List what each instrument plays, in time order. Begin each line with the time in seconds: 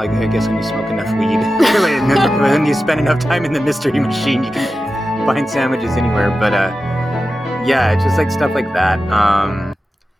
0.04 double bass section A1, cello section A2, timpani A2, french horn section E3, bassoon A3, clarinet E4, oboe C#5, flute section E5
0.37 trombone section E3 C#4, viola section A3, violin section C#4 E4
0.70 trombone section E3 C#4, viola section A3, violin section C#4 E4
1.02 double bass section A1, cello section A2, french horn section A3, bassoon A3, clarinet A4, oboe C#5, flute section A5
1.34 trombone section E3 C#4, viola section A3, violin section C#4 E4
1.67 trombone section E3 C#4, viola section A3, violin section C#4 E4
1.97 double bass section B1, cello section B2, french horn section G#3, bassoon G#3, clarinet G#4, oboe D5, flute section G#5
2.29 trombone section D3 D4, viola section G#3, violin section D4
2.62 trombone section D3 D4, french horn section F#3, viola section G#3, violin section D4, clarinet F#4, flute section F#5
2.94 double bass section B1, cello section B2, french horn section E3, clarinet E4, flute section E5
3.24 french horn section D3, trombone section D3 D4, bassoon G#3, viola section G#3, violin section D4, clarinet D4, flute section D5, oboe D5
3.58 trombone section D3 D4, viola section G#3, violin section D4
3.89 double bass section A1, timpani A2, cello section A2, french horn section F#3, bassoon A3, clarinet F#4, oboe C#5, flute section F#5
4.22 viola section E3, trombone section E3 C#4, violin section C#4 E4
4.55 french horn section E3, trombone section E3 C#4, viola section E3, bassoon A3, violin section C#4 E4, clarinet E4, oboe C#5, flute section E5
4.72 french horn section G#3, clarinet G#4, flute section G#5
4.86 double bass section A1, cello section A2, bassoon A3, french horn section A3, clarinet A4, oboe C#5, flute section A5
5.18 viola section E3, trombone section E3 C#4, violin section C#4 E4
5.35 french horn section C#4, clarinet C#5, flute section C#6
5.52 trombone section E3 C#4, viola section E3, french horn section B3, violin section C#4 E4, clarinet B4, flute section B5
5.68 french horn section A3, clarinet A4, flute section A5
5.83 double bass section E1, cello section E2, french horn section G#3, bassoon B3, clarinet G#4, oboe B4, flute section G#5
6.15 trombone section E3 B3, viola section E3, violin section B3 E4
6.48 trombone section E3 B3, viola section E3, french horn section B3, bassoon B3, violin section B3 E4, oboe B4, clarinet B4, flute section B5
6.64 french horn section D4, clarinet D5, flute section D6
6.80 double bass section E1, cello section E2, french horn section C#4, clarinet C#5, flute section C#6
6.95 french horn section B3, clarinet B4, flute section B5
7.11 trombone section E3 B3, viola section E3, french horn section A3, violin section B3 E4, clarinet A4, flute section A5
7.28 french horn section C#4, clarinet C#5, flute section C#6
7.45 trombone section E3 B3, viola section E3, french horn section B3, bassoon B3, violin section B3 E4, clarinet B4, oboe B4, flute section B5
7.77 double bass section F#1, cello section F#2, bassoon A3, french horn section A3, clarinet A4, oboe C#5, flute section A5
8.09 trombone section C#3 A3, viola section A3, violin section A3 C#4
8.43 trombone section C#3 A3, violin section A3 C#4, viola section A3
8.74 double bass section E1, cello section E2, french horn section F#3, bassoon A3, clarinet F#4, oboe C#5, flute section F#5
9.07 trombone section C#3 A3, viola section E3, violin section A3 C#4
9.42 double bass section E1, cello section E2, trombone section D3 G#3, viola section E3, french horn section E3, bassoon G#3, violin section G#3 D4, clarinet E4, oboe D5, flute section E5